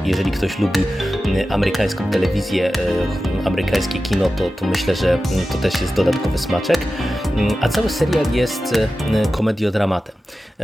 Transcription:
Already playing: marimba A#4
0.00 analog synth bass D#2, muted clean electric guitar stroke
0.13 clean electric guitar G#3 C#4 F4 A#4, finger snap
0.25 analog synth bass C#2, synth keys A#3 C#4 F4, muted clean electric guitar stroke, kick
0.38 muted clean electric guitar stroke
0.49 clean electric guitar G#3 C#4 F4 A#4
0.63 synth keys A#3 C#4 G4, muted clean electric guitar stroke
0.75 analog synth bass C#2, marimba A#4, finger snap, kick
0.88 muted clean electric guitar stroke
0.99 analog synth bass G1, clean electric guitar G#3 C#4 F4 A#4, marimba G4
1.13 synth keys A#3 C#4 F4, marimba G#4, muted clean electric guitar stroke
1.24 analog synth bass G#1, clean electric guitar C4 D#4 G#4 C5, kick
1.38 muted clean electric guitar stroke
1.49 analog synth bass G#1, synth keys G#3 C4 D#4, muted clean electric guitar stroke
1.62 clean electric guitar C4 D#4 G#4 C5, marimba A#4
1.74 clean electric guitar C4 D#4 G#4 C5, finger snap, kick
1.88 analog synth bass G#1, muted clean electric guitar stroke
1.99 analog synth bass G#2, synth keys G#3 C4 D#4, muted clean electric guitar stroke
2.12 clean electric guitar C4 D#4 G#4 C5, marimba A#4, finger snap
2.24 analog synth bass G#1, marimba C5, muted clean electric guitar stroke, kick
2.37 synth keys G#3 C4 F4, muted clean electric guitar stroke
2.49 clean electric guitar C4 D#4 G#4 C5
2.63 muted clean electric guitar stroke
2.74 analog synth bass G#1, finger snap, muted clean electric guitar stroke, kick
2.87 synth keys G#3 C4 D#4, clean electric guitar C4 D#4 G#4 C5
2.99 analog synth bass G1, clean electric guitar C4 D#4 G#4 C5
3.12 muted clean electric guitar stroke
3.24 analog synth bass G#1, clean electric guitar C4 D#4 G#4 C5, kick
3.37 synth keys G#3 C4 D#4, muted clean electric guitar stroke
3.49 muted clean electric guitar stroke
3.62 analog synth bass G1, clean electric guitar C4 D#4 G#4 C5
3.74 analog synth bass G#1, synth keys G#3 C4 F4, clean electric guitar C4 D#4 G#4 C5, finger snap, kick
3.88 muted clean electric guitar stroke
3.99 analog synth bass A#1, muted clean electric guitar stroke
4.12 clean electric guitar C4 D#4 G#4 C5, finger snap
4.24 analog synth bass G#1, synth keys G#3 C4 D#4, muted clean electric guitar stroke, kick
4.37 clean electric guitar C4 D#4 G#4 C5
4.49 muted clean electric guitar stroke
4.62 synth keys G#3 C4 D#4, muted clean electric guitar stroke
4.74 finger snap, muted clean electric guitar stroke, kick
4.87 analog synth bass G#1, clean electric guitar C4 D#4 G#4 C5
4.99 analog synth bass B1, clean electric guitar C4 D#4 G#4 C5
5.13 synth keys G#3 C4 D4, muted clean electric guitar stroke
5.24 analog synth bass C2, supersaw synth C3 C4 D4 G4, synth arpeggio sound D3, muted clean electric guitar stroke, kick, crash
5.37 clean electric guitar C4 D#4 G4 D5
5.49 analog synth bass C2, clean electric guitar C4 D#4 G4 D5, synth arpeggio sound D#4
5.62 synth keys D4 D#4, synth arpeggio sound D5, muted clean electric guitar stroke
5.74 clean electric guitar C4 D#4 G4 D5, synth keys C4 D4 F4, finger snap, kick
5.87 analog synth bass C2, synth arpeggio sound D#6, muted clean electric guitar stroke
5.99 analog synth bass C3, synth arpeggio sound D3, synth keys C4 D4 D#4, muted clean electric guitar stroke
6.12 synth arpeggio sound C4, clean electric guitar C4 D#4 G4 D5, finger snap
6.25 analog synth bass C2, synth arpeggio sound D#4, kick
6.37 synth arpeggio sound D5, muted clean electric guitar stroke
6.49 clean electric guitar C4 D#4 G4 D5, synth keys C4 D4 D#4, synth arpeggio sound C6
6.63 muted clean electric guitar stroke
6.74 analog synth bass C2, synth arpeggio sound D3, synth keys C4 D4 D#4, finger snap, muted clean electric guitar stroke, kick
6.87 synth arpeggio sound C4, muted clean electric guitar stroke
6.99 analog synth bass B1, clean electric guitar C4 D#4 G4 D5
7.12 clean electric guitar C4 D#4 G4 D5, synth arpeggio sound D5
7.24 analog synth bass C2, synth arpeggio sound D3, synth keys C4 D4 D#4, supersaw synth F4, muted clean electric guitar stroke, kick, closed hi-hat
7.37 clean electric guitar C4 D#4 G4 D5
7.49 clean electric guitar C4 D#4 G4 D5, synth arpeggio sound D#4, closed hi-hat
7.63 analog synth bass A#1, synth arpeggio sound D5, muted clean electric guitar stroke
7.74 analog synth bass C2, clean electric guitar C4 D#4 G4 D5, finger snap, kick, closed hi-hat
7.88 synth keys C4 D4 D#4, synth arpeggio sound D#6, muted clean electric guitar stroke
7.99 analog synth bass D2, synth arpeggio sound D3, muted clean electric guitar stroke, closed hi-hat
8.12 synth arpeggio sound C4, synth keys C4 D4 D#4, clean electric guitar C4 D#4 G4 D5, finger snap
8.24 analog synth bass C2, synth arpeggio sound D#4, kick, closed hi-hat
8.37 synth arpeggio sound D5, muted clean electric guitar stroke
8.49 clean electric guitar C4 D#4 G4 D5, synth arpeggio sound C6, closed hi-hat
8.62 synth keys C4 D4 F4, muted clean electric guitar stroke
8.74 analog synth bass C2, synth arpeggio sound D3, finger snap, kick, closed hi-hat
8.87 synth arpeggio sound C4, muted clean electric guitar stroke
8.99 analog synth bass D2, clean electric guitar C4 D#4 G4 D5, closed hi-hat
9.12 clean electric guitar C4 D#4 G4 D5, synth arpeggio sound D5
9.24 analog synth bass D#2, synth arpeggio sound D#3, supersaw synth D#3 F4 G4 A#4, muted clean electric guitar stroke, kick, closed hi-hat

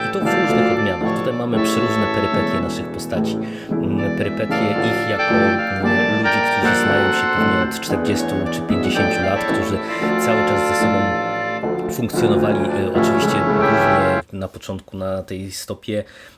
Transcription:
Already playing: double bass A1, grand piano A1 A2 D3 E3 A3 E4, bandoneon A4
0.21 double bass E1, grand piano E1 E2 D3 E3 A3 E4
0.25 bandoneon A4 D5 F5
0.47 double bass D2, grand piano D2 D3 F3 A3 F4
0.77 bandoneon D5
1.00 double bass A1, grand piano A1 A2 D3 F3 A3 F4
1.05 bandoneon C#5
1.30 bandoneon D5
1.52 double bass A1, grand piano A1 A2 C#3 E3 A3 E4
1.56 bandoneon A4 C#5 E5
2.32 grand piano E1 E2 C#3 E3 A3 E4, double bass E1
3.14 grand piano A1 A2 C#3 E3 A3 E4, double bass A1
3.68 double bass E1, grand piano E1 E2 C#3 E3 A3 E4
3.98 bandoneon D5
4.23 bandoneon E5
4.49 double bass A1, grand piano A1 A2 C#3 E3 A3 E4, bandoneon A4 D5 F5
4.75 grand piano A1 A2 D3 F3 A3 F4, double bass A1
5.17 bandoneon D5 G5
5.29 double bass A1, grand piano A1 A2 D3 F3 A3 F4
5.58 bandoneon F5
5.80 double bass A#1, grand piano A#1 A#2 D3 G3 A#3
5.84 grand piano G4, bandoneon D5 A5
6.23 bandoneon A#4 D5 G5
6.60 double bass A#1, grand piano A#1 A#2 D3 G3 A#3 G4, bandoneon A4
6.64 bandoneon C5 F#5
6.86 double bass D2, grand piano D2 D3 A3 C4 F#4
7.37 double bass A1, grand piano A1 A2 D3 A3 C4 F#4
7.87 double bass E2, grand piano E2 E3 B3 D4 G#4
8.19 bandoneon C#5
8.45 bandoneon D5
8.69 double bass B1, grand piano B1 B2 E3 B3 D4 G#4, bandoneon E5
8.84 bandoneon F#5
8.94 double bass A1, grand piano A1 A2 F3 A3 D4 A4, bandoneon D5 G5
9.23 bandoneon F5
9.35 bandoneon E4 A4 C#5
9.47 double bass A1, grand piano A1 A2 E3 A3 C#4 A4
9.62 bandoneon C#5
9.75 bandoneon E5
9.88 bandoneon F4 A4 D5
10.00 double bass D2, grand piano D2 D3 F3 A3 D4 A4
10.78 grand piano A1 A2 F3 A3 D4, double bass A1
10.83 grand piano A4
11.61 double bass D2, grand piano D2 D3 F3 A3 D4 A4
12.13 double bass D2, grand piano D2 D3 F3 A3 F4
12.42 bandoneon C#4
12.68 bandoneon D4
12.94 double bass A1, grand piano A1 A2 D3 F3 A3 F4, bandoneon A3 C#4 E4
13.21 double bass C#2, grand piano C#2 C#3 E3 A3 E4
13.46 double bass C#2, grand piano C#2 C#3 E3 A3
13.50 grand piano E4
13.60 bandoneon C#4 E4 G4
14.00 bandoneon F4

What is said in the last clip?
I to w różnych odmianach. Tutaj mamy przeróżne perypetie naszych postaci. Mm, perypetie ich jako e, ludzi, którzy znają się pewnie od 40 czy 50 lat, którzy cały czas ze sobą funkcjonowali e, oczywiście głównie na początku na tej stopie